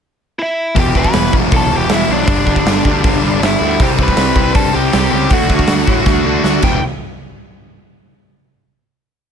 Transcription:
0.39 lead electric guitar E4 E5
0.75 picked electric bass E1, distorted electric guitar E2 B2 E3, lead electric guitar G4, kick, open hi-hat
0.80 lead electric guitar G5
0.95 picked electric bass E1, distorted electric guitar E2 B2 E3, lead electric guitar B4, kick
0.99 lead electric guitar B5
1.04 kick
1.13 picked electric bass E1, distorted electric guitar E2 B2 E3, snare, open hi-hat
1.32 picked electric bass E1, distorted electric guitar E2 B2 E3, kick
1.51 picked electric bass B1, distorted electric guitar E2 B2 E3, lead electric guitar A4, kick, open hi-hat
1.56 lead electric guitar A5
1.71 picked electric bass E1, distorted electric guitar E2 B2 E3
1.75 lead electric guitar G4 G5
1.89 picked electric bass E1, distorted electric guitar E2 B2 E3, lead electric guitar E4, snare, open hi-hat
1.95 lead electric guitar E5
2.08 picked electric bass B1, distorted electric guitar E2 B2 E3, lead electric guitar D4
2.14 lead electric guitar D5
2.27 picked electric bass G1, distorted electric guitar G2 D3 G3, kick, open hi-hat
2.46 picked electric bass G1, distorted electric guitar G2 D3 G3, kick
2.56 kick
2.65 picked electric bass G1, distorted electric guitar G2 D3 G3, snare, open hi-hat
2.85 picked electric bass D2, distorted electric guitar G2 D3 G3, kick
3.03 picked electric bass G1, distorted electric guitar G2 D3 G3, kick, open hi-hat
3.22 picked electric bass G1, distorted electric guitar G2 D3 G3
3.40 picked electric bass G1, distorted electric guitar G2 D3 G3, snare, open hi-hat
3.46 lead electric guitar E4 E5
3.60 picked electric bass D2, distorted electric guitar G2 D3 G3
3.79 picked electric bass C2, distorted electric guitar C3 G3 C4, lead electric guitar G4 G5, kick, open hi-hat
3.98 picked electric bass C2, distorted electric guitar C3 G3 C4, kick
4.03 lead electric guitar B4 B5
4.08 kick
4.17 picked electric bass C2, distorted electric guitar C3 G3 C4, snare, open hi-hat
4.35 picked electric bass C2, distorted electric guitar C3 G3 C4, kick
4.53 picked electric bass G2, distorted electric guitar C3 G3 C4, lead electric guitar A4 A5, kick, open hi-hat
4.72 picked electric bass C2, distorted electric guitar C3 G3 C4, lead electric guitar G4 G5
4.92 picked electric bass C2, distorted electric guitar C3 G3 C4, lead electric guitar G4 G5, snare, open hi-hat
5.11 picked electric bass C#2, distorted electric guitar C3 G3 C4, lead electric guitar G4 G5
5.30 picked electric bass D2, distorted electric guitar D3 A3 D4, lead electric guitar F#5, kick, open hi-hat
5.34 lead electric guitar F#4
5.49 picked electric bass D2, distorted electric guitar D3 A3 D4, kick
5.59 kick
5.67 picked electric bass D2, distorted electric guitar D3 A3 D4, snare, open hi-hat
5.87 picked electric bass A2, distorted electric guitar D3 A3 D4, kick
6.06 picked electric bass D2, distorted electric guitar D3 A3 D4, kick, snare
6.25 picked electric bass D2, distorted electric guitar D3 A3 D4
6.43 picked electric bass D2, distorted electric guitar D3 A3 D4, snare
6.62 picked electric bass E1, distorted electric guitar E2 B2 E3, lead electric guitar G5, kick, crash

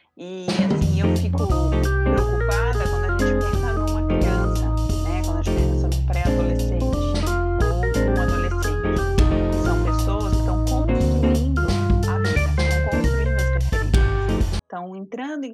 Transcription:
0.48 snare
0.59 high tom
0.70 mid tom
0.81 tonewheel organ F2, kick, open hi-hat
1.03 hollow-body jazz guitar F3 A3 D#4 G4
1.16 closed hi-hat
1.33 tonewheel organ C#4
1.38 tonewheel organ D4, open hi-hat
1.50 tonewheel organ C2 D#4, kick, open hi-hat
1.72 hollow-body jazz guitar F3 A3 D#4 G4
1.83 tonewheel organ G4, closed hi-hat
2.06 hollow-body jazz guitar G#3 C4 D4
2.17 tonewheel organ A#1 G#4, kick, open hi-hat
2.41 tonewheel organ A#4
2.51 closed hi-hat
2.73 tonewheel organ G#4, open hi-hat
2.85 tonewheel organ F1, kick, open hi-hat
3.09 tonewheel organ F4
3.19 hollow-body jazz guitar G#3 C4 D4, tonewheel organ G#4, closed hi-hat
3.41 open hi-hat
3.53 tonewheel organ F1 G4, kick, open hi-hat
3.77 tonewheel organ D#4
3.87 closed hi-hat
4.10 hollow-body jazz guitar F3 A3 D#4 G4
4.21 tonewheel organ A1 F4, kick, open hi-hat
4.44 tonewheel organ D#4
4.55 closed hi-hat
4.77 open hi-hat
4.89 tonewheel organ F1, kick, open hi-hat
5.23 closed hi-hat
5.45 hollow-body jazz guitar F3 A3 D#4 G4, open hi-hat
5.57 tonewheel organ C2, kick, open hi-hat
5.92 closed hi-hat
6.13 open hi-hat
6.25 tonewheel organ A#1, hollow-body jazz guitar G#3 C4 D4, kick, open hi-hat
6.59 closed hi-hat
6.80 tonewheel organ C4, open hi-hat
6.93 tonewheel organ F1 D4, kick, open hi-hat
7.14 snare
7.23 tonewheel organ D#4, closed hi-hat
7.27 tonewheel organ F4
7.60 tonewheel organ A#1 G#4, kick, open hi-hat
7.83 tonewheel organ A#4
7.94 tonewheel organ A1, hollow-body jazz guitar G#3 C4 D4, closed hi-hat
8.08 tonewheel organ G4
8.16 tonewheel organ G#4, open hi-hat
8.28 tonewheel organ F1, kick, open hi-hat
8.51 tonewheel organ F4
8.62 tonewheel organ G#4, closed hi-hat
8.83 tonewheel organ E1, hollow-body jazz guitar F3 A3 D#4 G4
8.96 tonewheel organ F1 G4, kick, open hi-hat
9.18 tonewheel organ D#4, kick, ride
9.31 hollow-body jazz guitar F3 A3 D#4 G4
9.52 open hi-hat
9.64 tonewheel organ A1 F4, kick, open hi-hat
9.87 tonewheel organ D#4
9.99 closed hi-hat
10.19 tonewheel organ G#1, open hi-hat
10.32 tonewheel organ A1, kick, open hi-hat
10.67 closed hi-hat
10.88 hollow-body jazz guitar D3 A#3 C4 F#4
11.00 tonewheel organ D2, kick, open hi-hat
11.23 hollow-body jazz guitar D3 A#3 C4 F#4
11.35 closed hi-hat
11.56 tonewheel organ F4, open hi-hat
11.68 tonewheel organ G2, kick, snare, open hi-hat
11.90 kick
12.03 tonewheel organ A4, closed hi-hat
12.24 tonewheel organ A#4, snare, open hi-hat
12.36 tonewheel organ D2 D5, kick, open hi-hat
12.58 tonewheel organ C5, snare
12.70 closed hi-hat
12.91 tonewheel organ D2, hollow-body jazz guitar E3 A#3 D4, open hi-hat
13.04 tonewheel organ C2 A#4, kick, open hi-hat
13.26 tonewheel organ C5
13.38 closed hi-hat
13.60 open hi-hat
13.72 tonewheel organ G1 A4, kick, open hi-hat
13.94 tonewheel organ G4, kick, ride
14.28 hollow-body jazz guitar F3 A3 D#4 G4, open hi-hat
14.40 tonewheel organ F1, kick, open hi-hat
14.52 snare

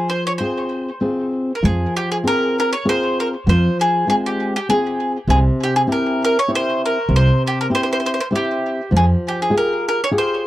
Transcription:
Already playing: nylon-string guitar F3
0.10 mandolin C5
0.27 mandolin C#5
0.38 nylon-string guitar C4 F4 G#4, mandolin C5
1.01 nylon-string guitar C4 F4 G#4
1.55 mandolin A#4
1.63 upright bass F2, nylon-string guitar F3, mandolin G#4
1.97 mandolin G4
2.12 mandolin G#4
2.24 nylon-string guitar C4 F4 G#4, mandolin A#4
2.60 mandolin A#4
2.73 mandolin C#5
2.85 nylon-string guitar C4 F4 G#4
2.89 mandolin C5
3.20 mandolin A#4
3.47 upright bass F2, nylon-string guitar F3, mandolin C5
3.81 mandolin G#4
4.07 nylon-string guitar G#3 C4 F4, mandolin G#4
4.26 mandolin G4
4.56 mandolin G4
4.69 nylon-string guitar C4 F4 G#4, mandolin G#4
5.27 upright bass C2, nylon-string guitar C3, mandolin G#4
5.63 mandolin G4
5.76 mandolin G#4
5.87 nylon-string guitar C4 E4 G4
5.92 mandolin A#4
6.25 mandolin A#4
6.39 mandolin C#5
6.48 nylon-string guitar C4 E4 G4
6.55 mandolin C5
6.86 mandolin A#4
7.09 upright bass C2, nylon-string guitar C3
7.16 mandolin C5
7.47 mandolin G4
7.61 mandolin A#4
7.70 nylon-string guitar C4 E4 G4
7.75 mandolin C5
7.83 mandolin C5
7.93 mandolin C5
8.00 mandolin C5
8.06 mandolin C5
8.14 mandolin C5
8.20 mandolin C5
8.31 nylon-string guitar C4 E4 G4
8.36 mandolin G4
8.91 upright bass F2, nylon-string guitar F3
8.97 mandolin G#4
9.28 mandolin G4
9.42 mandolin G#4
9.50 nylon-string guitar F4 G4 G#4
9.58 mandolin A#4
9.89 mandolin A#4
10.04 mandolin C#5
10.11 nylon-string guitar F4 G4 G#4
10.18 mandolin C5

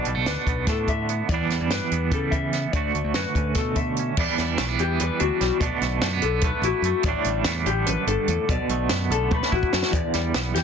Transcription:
Already playing: clean electric guitar B2 D3 D4 D5
0.05 picked electric bass B1, clean electric guitar G3, closed hi-hat
0.15 picked electric bass B1, clean electric guitar A3
0.26 picked electric bass D2, clean electric guitar D4 B4, snare, closed hi-hat
0.46 picked electric bass B1, clean electric guitar B3, kick, closed hi-hat
0.67 picked electric bass A2, clean electric guitar A3 A4, kick, snare, closed hi-hat
0.88 clean electric guitar D3 E5, kick, closed hi-hat
1.09 clean electric guitar B3, closed hi-hat
1.29 picked electric bass E2, clean electric guitar E2 E3 D5, kick, closed hi-hat
1.33 clean electric guitar G3 B3 D4
1.50 picked electric bass E2, clean electric guitar G3, snare, closed hi-hat
1.61 picked electric bass E2
1.70 picked electric bass G2, clean electric guitar B4, snare, closed hi-hat
1.91 picked electric bass E2, clean electric guitar B3, closed hi-hat
2.12 picked electric bass C#3, clean electric guitar G3 A4, kick, closed hi-hat
2.31 clean electric guitar E3 E5, kick, closed hi-hat
2.53 clean electric guitar B3, snare, closed hi-hat
2.73 picked electric bass D2, clean electric guitar D2 D3 A3 F#4 D5, kick, closed hi-hat
2.95 picked electric bass D2, clean electric guitar A3, closed hi-hat
3.04 picked electric bass D2
3.14 picked electric bass F#2, clean electric guitar F#4 B4, snare, closed hi-hat
3.35 picked electric bass D2, clean electric guitar C#4, kick, closed hi-hat
3.55 picked electric bass B2, clean electric guitar A3 A4, kick, snare, closed hi-hat
3.75 clean electric guitar D3 E5, kick, closed hi-hat
3.97 clean electric guitar C#4, closed hi-hat
4.17 picked electric bass E2, clean electric guitar E2 E3 G3 B3 D4 D5, kick, crash
4.38 picked electric bass E2, clean electric guitar G3, snare, closed hi-hat
4.58 picked electric bass B1, clean electric guitar A3, snare, closed hi-hat
4.69 clean electric guitar B3
4.79 picked electric bass E2, clean electric guitar E3 G4, closed hi-hat
5.00 picked electric bass E2, clean electric guitar G3 B4, closed hi-hat
5.20 picked electric bass D2, clean electric guitar D4 F#4, closed hi-hat
5.41 picked electric bass B1, clean electric guitar G3, snare, closed hi-hat
5.60 picked electric bass B1, clean electric guitar B2 D3 A3 B3 D4 D5, kick, closed hi-hat
5.81 picked electric bass B1, clean electric guitar A3, snare, closed hi-hat
6.01 picked electric bass F#2, clean electric guitar A3, snare, closed hi-hat
6.13 clean electric guitar B3
6.22 picked electric bass B1, clean electric guitar D3 A4, closed hi-hat
6.41 picked electric bass B1, clean electric guitar A3 B4, kick, closed hi-hat
6.62 picked electric bass A1, clean electric guitar E4 F#4, closed hi-hat
6.82 picked electric bass F#2, clean electric guitar A3, closed hi-hat
7.03 picked electric bass A1, clean electric guitar A2 D3 D5, kick, closed hi-hat
7.07 clean electric guitar G3 A3 D4
7.24 picked electric bass A1, clean electric guitar G3, closed hi-hat
7.44 picked electric bass E2, clean electric guitar A3, snare, closed hi-hat
7.66 picked electric bass A1, clean electric guitar D3 G4, closed hi-hat
7.86 picked electric bass A1, clean electric guitar F#2 B4, closed hi-hat
8.07 picked electric bass G1, clean electric guitar G2 A4, closed hi-hat
8.28 picked electric bass E2, clean electric guitar A2, closed hi-hat
8.49 picked electric bass B1, clean electric guitar B2 D5, kick, closed hi-hat
8.69 picked electric bass B1, clean electric guitar A3, closed hi-hat
8.89 picked electric bass F#2, clean electric guitar B3, snare, closed hi-hat
9.10 picked electric bass B1, clean electric guitar D3 A4, closed hi-hat
9.31 picked electric bass B1, clean electric guitar A3 B4, kick, high tom
9.43 snare
9.52 picked electric bass A1, clean electric guitar E4 F#4, kick
9.63 kick
9.73 picked electric bass F#2, clean electric guitar A3, snare
9.83 snare
9.91 clean electric guitar E2 D5, picked electric bass E2, kick, closed hi-hat
10.14 picked electric bass E2, clean electric guitar G3, snare, closed hi-hat
10.34 picked electric bass B1, clean electric guitar B3, snare, closed hi-hat
10.54 picked electric bass E2, clean electric guitar E3 G4, snare, closed hi-hat

